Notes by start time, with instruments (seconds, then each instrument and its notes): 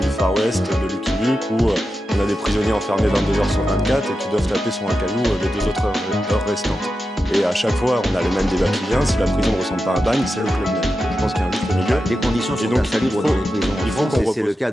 Already playing: hollow-body jazz guitar A3 C#4 F#4 G#4, analog synth pad E4 G#5, grand piano C#5
0.02 detuned saw bass C#2, closed hi-hat
0.18 grand piano D#5, kick, closed hi-hat
0.37 snare, closed hi-hat
0.46 cross-stick, snare
0.54 detuned saw bass F#2, closed hi-hat
0.63 snare
0.69 hollow-body jazz guitar A3 C#4, grand piano C#5, kick, closed hi-hat
0.73 hollow-body jazz guitar F#4 G#4
0.81 cross-stick
0.89 closed hi-hat
1.06 detuned saw bass F#1, grand piano E5, snare, closed hi-hat
1.22 hollow-body jazz guitar A3 C#4, closed hi-hat
1.26 hollow-body jazz guitar F#4 A4
1.40 grand piano B4, closed hi-hat
1.59 detuned saw bass E1, kick, closed hi-hat
1.68 snare, closed hi-hat
1.77 snare, closed hi-hat
1.86 snare
1.94 closed hi-hat
2.09 hollow-body jazz guitar A3 C#4, kick, closed hi-hat
2.13 hollow-body jazz guitar F#4 G#4
2.21 cross-stick
2.28 closed hi-hat
2.38 closed hi-hat
2.46 detuned saw bass F#1, snare, closed hi-hat
2.61 hollow-body jazz guitar A3 C#4, kick, closed hi-hat
2.65 hollow-body jazz guitar F#4 G#4
2.73 snare
2.81 closed hi-hat
2.97 detuned saw bass A1, grand piano C#5, kick, closed hi-hat
3.06 detuned saw bass C#2, hollow-body jazz guitar A3 C#4 E4 F#4 A4
3.15 detuned saw bass G#1, snare, closed hi-hat
3.25 cross-stick, snare
3.32 hollow-body jazz guitar G#3 B3 D#4 F#4 G#4, analog synth pad F#5 B5, closed hi-hat
3.43 snare, closed hi-hat
3.48 hollow-body jazz guitar G#3 B3 D#4, grand piano D#5, kick, closed hi-hat
3.53 hollow-body jazz guitar F#4 G#4
3.60 cross-stick
3.67 grand piano D#5, closed hi-hat
3.86 detuned saw bass G#1, snare, closed hi-hat
4.01 hollow-body jazz guitar G#3 B3 D#4, closed hi-hat
4.05 hollow-body jazz guitar F#4 B4
4.20 grand piano C#5, closed hi-hat
4.38 detuned saw bass F#1, kick, closed hi-hat
4.47 snare, closed hi-hat
4.54 grand piano D#5, snare, closed hi-hat
4.64 snare
4.73 closed hi-hat
4.88 hollow-body jazz guitar G#3 B3 D#4, grand piano D#5, kick, closed hi-hat
4.92 hollow-body jazz guitar F#4 G#4
4.99 cross-stick
5.08 closed hi-hat
5.17 closed hi-hat
5.24 detuned saw bass G#1, grand piano C#5, snare, closed hi-hat
5.40 hollow-body jazz guitar G#3 B3, kick, closed hi-hat
5.44 hollow-body jazz guitar F#4 G#4
5.52 snare
5.59 detuned saw bass D#1, grand piano D#5, closed hi-hat
5.76 grand piano F#5, kick, closed hi-hat
5.95 snare, closed hi-hat
6.04 cross-stick, snare
6.11 detuned saw bass G#2, grand piano D#5, closed hi-hat
6.22 snare
6.27 hollow-body jazz guitar G#3 B3, grand piano D#5, kick, closed hi-hat
6.31 hollow-body jazz guitar F#4 G#4
6.39 cross-stick
6.47 closed hi-hat
6.65 detuned saw bass G#1, snare, closed hi-hat
6.79 hollow-body jazz guitar G#3 B3, closed hi-hat
6.84 hollow-body jazz guitar F#4 B4
7.00 closed hi-hat
7.17 detuned saw bass F#1, kick, closed hi-hat
7.26 snare, closed hi-hat
7.35 snare, closed hi-hat
7.44 snare
7.51 closed hi-hat
7.67 hollow-body jazz guitar G#3 B3, kick, closed hi-hat
7.71 hollow-body jazz guitar F#4 G#4
7.79 cross-stick
7.87 closed hi-hat
7.96 cross-stick, closed hi-hat
8.04 detuned saw bass G#1, snare, closed hi-hat
8.19 hollow-body jazz guitar G#3 B3, kick, snare, closed hi-hat
8.23 hollow-body jazz guitar F#4 G#4
8.31 snare, closed hi-hat
8.39 detuned saw bass D#1, snare, closed hi-hat
8.48 snare, closed hi-hat
8.56 detuned saw bass D#1, snare, closed hi-hat
8.64 detuned saw bass G#2, hollow-body jazz guitar G#3 B3 D#4 F#4 B4, snare, closed hi-hat
8.74 snare, closed hi-hat
8.83 cross-stick, snare, closed hi-hat
8.91 detuned saw bass F#1, hollow-body jazz guitar G#3 B3 D#4 F#4 G#4, closed hi-hat
9.01 closed hi-hat
9.06 hollow-body jazz guitar A3 C#4 E4, analog synth pad A3 G#5 E6, grand piano E5, kick, closed hi-hat
9.11 hollow-body jazz guitar F#4 G#4
9.18 cross-stick
9.26 closed hi-hat, high conga
9.43 detuned saw bass F#1, grand piano C#5, snare, closed hi-hat
9.59 hollow-body jazz guitar A3 C#4 E4, closed hi-hat
9.63 hollow-body jazz guitar F#4 A4
9.71 high conga
9.77 grand piano E5, closed hi-hat
9.95 detuned saw bass E1, grand piano F#5, kick, closed hi-hat
10.05 snare, closed hi-hat
10.14 snare, closed hi-hat
10.23 snare, high conga
10.31 closed hi-hat
10.40 high bongo
10.46 hollow-body jazz guitar A3 C#4 E4, grand piano F#5, kick, closed hi-hat
10.50 hollow-body jazz guitar F#4 G#4
10.58 cross-stick
10.64 grand piano E5, closed hi-hat, high conga
10.75 closed hi-hat
10.83 detuned saw bass F#1, snare, closed hi-hat
10.98 hollow-body jazz guitar A3 C#4, grand piano F#5, kick, closed hi-hat
11.03 hollow-body jazz guitar F#4 G#4
11.10 snare, high conga
11.17 detuned saw bass C#2, grand piano F#5, closed hi-hat
11.35 grand piano G#5, kick, closed hi-hat, high bongo
11.53 snare, closed hi-hat
11.62 cross-stick, snare, high conga
11.70 detuned saw bass F#2, grand piano F#5, closed hi-hat
11.79 snare, high bongo
11.86 hollow-body jazz guitar A3 C#4, kick, closed hi-hat
11.90 hollow-body jazz guitar F#4 G#4
11.97 cross-stick
12.06 closed hi-hat, high conga
12.23 detuned saw bass F#1, snare, closed hi-hat
12.38 hollow-body jazz guitar A3 C#4, closed hi-hat
12.42 hollow-body jazz guitar F#4 A4
12.50 high conga
12.58 closed hi-hat
12.75 detuned saw bass E1, kick, closed hi-hat
12.84 snare, closed hi-hat
12.93 snare, closed hi-hat
13.01 snare, high conga
13.10 closed hi-hat
13.19 high bongo
13.25 hollow-body jazz guitar A3 C#4, kick, closed hi-hat
13.29 hollow-body jazz guitar F#4 G#4
13.37 cross-stick
13.45 closed hi-hat, high conga
13.54 closed hi-hat
13.62 detuned saw bass F#1, snare, closed hi-hat
13.77 hollow-body jazz guitar A3 C#4, kick, closed hi-hat
13.81 hollow-body jazz guitar F#4 G#4
13.89 snare, high conga
13.97 closed hi-hat
14.15 detuned saw bass A1, kick, closed hi-hat, high bongo